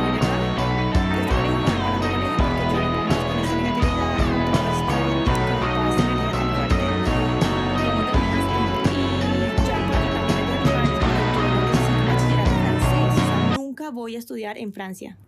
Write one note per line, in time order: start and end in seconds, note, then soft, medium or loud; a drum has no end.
0.00 0.15 B1 medium
0.00 0.19 B2 medium
0.00 0.20 B2 medium
0.00 0.20 F#3 medium
0.00 0.57 F#3 medium
0.00 0.23 A3 medium
0.00 0.24 D#4 medium
0.00 1.65 D#4 medium
0.00 0.18 D#5 medium
0.04 0.21 A3 medium
0.04 0.22 D#4 medium
0.04 0.22 F#4 medium
0.18 0.51 B1 medium
0.18 0.76 B2 medium
0.18 0.55 F#3 medium
0.18 1.30 A3 medium
0.18 0.57 C#5 medium
0.18 tambourine loud
0.23 0.39 A3 medium
0.23 0.40 D#4 medium
0.23 0.37 F#4 medium
0.23 snare loud
0.23 open hi-hat medium
0.39 0.56 F#3 medium
0.39 0.56 A3 medium
0.39 0.58 D#4 medium
0.39 0.57 F#4 medium
0.39 tambourine soft
0.56 0.87 B1 medium
0.56 1.11 F#3 medium
0.56 0.94 F#3 medium
0.56 0.76 A3 medium
0.56 0.75 D#4 medium
0.56 0.73 F#4 medium
0.56 0.92 B4 medium
0.56 muted clean electric guitar stroke soft
0.56 tambourine medium
0.74 1.30 A3 medium
0.74 1.31 D#4 medium
0.74 1.32 F#4 medium
0.93 1.24 F#2 medium
0.93 2.38 F#3 medium
0.93 1.31 A4 medium
0.93 kick loud
0.93 open hi-hat medium
0.93 tambourine medium
1.11 1.30 F#3 medium
1.11 1.30 A3 medium
1.11 1.33 D#4 medium
1.27 1.60 B1 medium
1.27 1.65 B2 medium
1.27 1.65 F#3 medium
1.27 2.02 A3 medium
1.27 1.83 C#5 loud
1.27 kick medium
1.27 tambourine medium
1.31 1.49 A3 medium
1.31 1.49 D#4 medium
1.31 1.47 F#4 medium
1.48 1.66 A3 medium
1.48 1.67 D#4 medium
1.48 1.67 F#4 medium
1.65 2.25 F#1 medium
1.65 2.36 B2 medium
1.65 2.01 F#3 medium
1.65 2.02 A3 medium
1.65 2.42 D#4 medium
1.65 2.03 D#4 medium
1.65 2.03 F#4 loud
1.65 snare loud
1.65 open hi-hat medium
1.65 tambourine medium
1.83 2.02 F#3 medium
1.83 2.03 A3 medium
1.83 2.05 D#4 medium
1.83 2.02 B4 loud
2.02 2.36 B2 medium
2.02 2.36 F#3 medium
2.02 2.39 A3 medium
2.02 2.21 A3 medium
2.02 2.21 D#4 medium
2.02 2.17 F#4 medium
2.02 2.39 D#5 medium
2.02 tambourine medium
2.18 2.37 A3 medium
2.18 2.39 D#4 medium
2.18 2.35 F#4 medium
2.24 2.38 F#3 soft
2.36 2.98 E1 medium
2.36 2.73 E3 medium
2.36 3.44 E3 medium
2.36 2.74 G#3 medium
2.36 2.76 B3 loud
2.36 2.76 E4 loud
2.36 2.76 B4 loud
2.36 kick loud
2.36 open hi-hat medium
2.36 tambourine soft
2.57 2.73 G#3 medium
2.57 2.75 B3 medium
2.74 3.09 E3 medium
2.74 2.94 G#3 medium
2.74 2.93 B3 medium
2.74 2.92 E4 medium
2.74 4.52 G#4 medium
2.74 3.07 D#5 medium
2.74 tambourine soft
2.93 3.10 G#3 medium
2.93 3.12 B3 medium
2.93 3.12 E4 medium
3.07 3.69 E1 medium
3.07 3.45 E3 medium
3.07 3.30 G#3 medium
3.07 3.46 C#5 medium
3.07 snare loud
3.07 open hi-hat medium
3.07 tambourine medium
3.13 3.30 B3 loud
3.13 3.28 E4 loud
3.29 3.47 G#3 medium
3.29 3.49 B3 medium
3.29 3.48 E4 medium
3.29 tambourine soft
3.44 5.25 E3 medium
3.44 4.00 E3 medium
3.44 3.82 B4 medium
3.44 tambourine medium
3.48 3.66 G#3 medium
3.48 3.65 B3 medium
3.48 3.63 E4 medium
3.65 4.19 G#3 medium
3.65 4.20 B3 medium
3.65 4.21 E4 medium
3.80 4.12 E1 loud
3.80 5.26 B3 medium
3.80 4.18 D#5 medium
3.80 kick loud
3.80 open hi-hat medium
3.80 tambourine medium
4.01 4.17 G#3 medium
4.01 4.18 B3 medium
4.17 4.48 E1 medium
4.17 4.54 E3 medium
4.17 4.39 G#3 medium
4.17 4.92 B4 loud
4.17 kick medium
4.17 tambourine medium
4.21 4.38 B3 medium
4.21 4.36 E4 medium
4.38 4.55 G#3 medium
4.38 4.56 B3 medium
4.38 4.57 E4 medium
4.52 4.83 E1 loud
4.52 4.89 E3 medium
4.52 5.26 G#4 medium
4.52 snare loud
4.52 open hi-hat medium
4.52 tambourine loud
4.57 4.91 G#3 medium
4.57 4.92 B3 medium
4.57 4.93 E4 medium
4.73 4.89 G#3 medium
4.73 4.90 B3 medium
4.88 5.18 C#2 medium
4.88 5.24 E3 medium
4.88 5.10 G#3 medium
4.88 5.27 C#5 medium
4.88 tambourine medium
4.92 5.09 B3 medium
4.92 5.06 D#4 medium
4.92 5.08 E4 medium
5.07 5.25 B3 medium
5.07 5.23 D#4 medium
5.07 5.24 E4 medium
5.11 5.26 G#3 medium
5.25 5.56 B1 medium
5.25 5.61 B2 medium
5.25 6.32 F#3 medium
5.25 5.63 F#3 medium
5.25 5.64 A3 medium
5.25 5.64 B4 loud
5.25 kick loud
5.25 open hi-hat medium
5.25 tambourine soft
5.29 5.64 D#4 medium
5.44 5.62 F#3 medium
5.44 5.63 A3 medium
5.44 5.63 D#4 medium
5.61 5.91 B1 medium
5.61 5.98 B2 medium
5.61 5.84 F#3 medium
5.61 5.82 A3 medium
5.61 5.80 D#4 medium
5.61 7.41 F#4 medium
5.61 6.33 D#5 medium
5.61 tambourine soft
5.81 6.00 F#3 medium
5.81 6.01 A3 medium
5.81 6.01 D#4 medium
5.97 6.27 B1 medium
5.97 6.34 B2 medium
5.97 6.21 F#3 loud
5.97 snare loud
5.97 open hi-hat medium
5.97 tambourine loud
6.02 6.20 A3 medium
6.02 6.17 D#4 loud
6.16 6.37 D#4 medium
6.16 tambourine soft
6.20 6.36 F#3 medium
6.20 6.37 A3 medium
6.33 6.63 B1 medium
6.33 6.89 B2 medium
6.33 8.14 F#3 medium
6.33 6.55 F#3 medium
6.33 6.70 E5 loud
6.33 muted clean electric guitar stroke soft
6.33 tambourine medium
6.38 6.54 A3 medium
6.38 6.52 D#4 medium
6.53 7.07 F#3 medium
6.53 7.08 A3 medium
6.53 7.08 D#4 medium
6.53 snare soft
6.70 7.00 F#2 medium
6.70 9.56 A3 medium
6.70 7.05 D#5 loud
6.70 kick loud
6.70 open hi-hat medium
6.70 tambourine medium
6.88 7.07 F#3 medium
6.88 7.08 A3 medium
6.88 7.08 D#4 medium
7.05 7.36 B1 medium
7.05 7.41 B2 medium
7.05 7.27 F#3 medium
7.05 7.26 A3 medium
7.05 7.77 D#4 medium
7.05 7.75 C#5 loud
7.05 kick medium
7.05 tambourine medium
7.09 7.23 D#4 medium
7.24 7.43 F#3 medium
7.24 7.44 A3 medium
7.24 7.44 D#4 medium
7.41 8.01 F#1 medium
7.41 7.78 B2 medium
7.41 7.80 F#3 medium
7.41 7.80 A3 loud
7.41 8.18 F#4 medium
7.41 snare loud
7.41 open hi-hat medium
7.41 tambourine loud
7.45 7.81 D#4 medium
7.59 7.79 F#3 medium
7.59 7.79 A3 medium
7.59 7.80 D#4 medium
7.75 8.12 B2 medium
7.75 8.14 D#4 medium
7.75 8.14 D#5 medium
7.75 tambourine medium
7.80 8.00 F#3 medium
7.80 7.98 A3 medium
7.80 7.96 D#4 medium
7.97 8.15 F#3 medium
7.97 8.15 A3 medium
7.97 8.12 D#4 medium
8.13 8.73 F#1 medium
8.13 8.86 F#2 medium
8.13 8.49 C#3 medium
8.13 9.19 E3 medium
8.13 8.33 E3 loud
8.13 8.52 F#3 medium
8.13 8.53 A3 medium
8.13 8.53 C#4 loud
8.13 8.29 E4 loud
8.13 8.88 B4 loud
8.13 kick loud
8.13 open hi-hat medium
8.13 tambourine soft
8.31 8.48 E3 medium
8.31 8.50 A3 medium
8.31 8.50 E4 medium
8.31 tambourine soft
8.49 8.87 C#3 medium
8.49 8.85 E3 medium
8.49 8.70 F#3 medium
8.49 8.86 E4 medium
8.49 10.28 F#4 medium
8.49 tambourine soft
8.53 8.69 A3 medium
8.53 8.66 C#4 medium
8.66 8.89 A3 medium
8.66 8.89 C#4 medium
8.66 tambourine soft
8.71 8.88 F#3 medium
8.85 9.44 F#1 medium
8.85 9.40 F#2 medium
8.85 9.22 C#3 medium
8.85 9.04 E3 loud
8.85 9.91 C#4 medium
8.85 9.01 E4 medium
8.85 9.22 C#5 medium
8.85 snare loud
8.85 open hi-hat medium
8.85 tambourine loud
8.89 9.08 F#3 medium
8.89 9.06 A3 medium
8.89 9.04 C#4 loud
9.02 9.20 E3 medium
9.02 9.24 C#4 medium
9.02 9.21 E4 medium
9.02 tambourine soft
9.07 9.24 F#3 medium
9.07 9.24 A3 medium
9.20 9.76 C#3 medium
9.20 11.00 E3 medium
9.20 9.73 A4 medium
9.20 muted clean electric guitar stroke soft
9.20 tambourine medium
9.24 9.42 F#3 medium
9.24 9.40 A3 medium
9.24 9.39 C#4 medium
9.39 9.94 F#3 medium
9.39 9.95 A3 medium
9.39 9.96 C#4 medium
9.39 tambourine soft
9.57 9.87 F#1 medium
9.57 11.01 A3 medium
9.57 kick loud
9.57 open hi-hat medium
9.57 tambourine medium
9.73 9.93 A3 medium
9.73 9.94 E4 medium
9.73 9.96 G#4 medium
9.73 tambourine soft
9.77 9.91 E3 medium
9.92 10.23 F#1 medium
9.92 10.29 C#3 medium
9.92 10.29 E3 medium
9.92 10.13 F#3 medium
9.92 10.12 A3 medium
9.92 10.63 C#4 medium
9.92 10.31 E4 medium
9.92 10.66 C#5 medium
9.92 kick medium
9.92 tambourine medium
9.97 10.11 C#4 medium
10.11 10.30 F#3 medium
10.11 10.30 A3 medium
10.11 10.31 C#4 medium
10.11 tambourine soft
10.29 10.59 F#1 medium
10.29 11.00 F#2 medium
10.29 10.63 C#3 medium
10.29 10.49 E3 loud
10.29 10.64 F#3 medium
10.29 10.65 A3 medium
10.29 10.66 C#4 medium
10.29 10.45 E4 medium
10.29 11.01 F#4 medium
10.29 snare medium
10.29 tambourine loud
10.46 10.64 E3 medium
10.46 10.66 A3 medium
10.46 10.66 E4 medium
10.46 tambourine soft
10.64 10.94 C#2 medium
10.64 10.99 C#3 medium
10.64 10.85 E3 medium
10.64 10.84 F#3 medium
10.64 10.83 A3 medium
10.64 11.01 C#4 medium
10.64 10.81 C#4 medium
10.64 10.81 E4 medium
10.64 11.03 D#5 medium
10.64 snare medium
10.64 tambourine medium
10.82 10.99 F#3 soft
10.82 11.00 A3 medium
10.82 10.99 C#4 medium
10.82 10.99 E4 medium
10.82 snare medium
10.82 tambourine soft
10.86 11.01 E3 medium
11.00 11.31 B1 medium
11.00 11.36 B2 medium
11.00 13.50 B2 medium
11.00 13.51 D#3 loud
11.00 12.08 F#3 medium
11.00 11.37 F#3 medium
11.00 13.51 F#3 medium
11.00 11.37 A3 medium
11.00 13.54 B3 medium
11.00 11.39 D#4 medium
11.00 13.53 D#4 loud
11.00 13.51 A4 loud
11.00 11.38 B4 loud
11.00 kick loud
11.00 tambourine soft
11.00 crash medium
11.19 11.37 F#3 medium
11.19 11.38 A3 medium
11.19 11.40 D#4 medium
11.36 11.66 B1 medium
11.36 11.74 B2 medium
11.36 11.57 F#3 medium
11.36 11.56 A3 medium
11.36 11.56 D#4 medium
11.36 13.16 F#4 medium
11.36 11.73 D#5 medium
11.36 tambourine soft
11.56 11.75 F#3 medium
11.56 11.75 A3 medium
11.56 11.77 D#4 medium
11.73 12.03 B1 medium
11.73 12.11 B2 medium
11.73 11.94 F#3 medium
11.73 11.93 A3 loud
11.73 12.81 D#4 medium
11.73 12.11 C#5 medium
11.73 snare loud
11.73 open hi-hat medium
11.73 tambourine loud
11.77 11.93 D#4 loud
11.93 12.11 F#3 medium
11.93 12.12 A3 medium
11.93 12.14 D#4 medium
11.93 tambourine soft
12.07 12.38 B1 medium
12.07 13.56 F#3 medium
12.07 12.45 B4 medium
12.12 12.65 B2 medium
12.12 12.31 F#3 medium
12.12 12.29 A3 medium
12.12 12.28 D#4 medium
12.28 12.83 A3 medium
12.28 12.85 D#4 medium
12.28 snare soft
12.32 12.83 F#3 medium
12.45 12.75 F#2 medium
12.45 13.56 A3 medium
12.45 12.83 A4 medium
12.45 kick loud
12.45 open hi-hat medium
12.45 tambourine medium
12.63 12.82 F#3 medium
12.63 12.82 A3 medium
12.63 12.84 D#4 medium
12.82 13.11 B1 loud
12.82 13.17 B2 medium
12.82 13.02 F#3 medium
12.82 13.01 A3 medium
12.82 13.53 D#4 medium
12.82 13.50 C#5 medium
12.82 kick medium
12.82 tambourine medium
12.86 13.01 D#4 medium
13.01 13.18 F#3 medium
13.01 13.19 A3 medium
13.01 13.21 D#4 medium
13.17 13.56 F#2 medium
13.17 13.52 B2 medium
13.17 13.53 F#3 medium
13.17 13.54 A3 medium
13.17 13.56 F#4 medium
13.17 snare loud
13.17 open hi-hat medium
13.17 tambourine medium
13.21 13.55 D#4 loud
13.35 13.53 F#3 medium
13.35 13.54 A3 medium
13.35 13.56 D#4 medium
13.51 13.56 B2 medium
13.51 13.56 D#4 medium
13.51 13.56 A4 medium
13.51 13.56 D#5 medium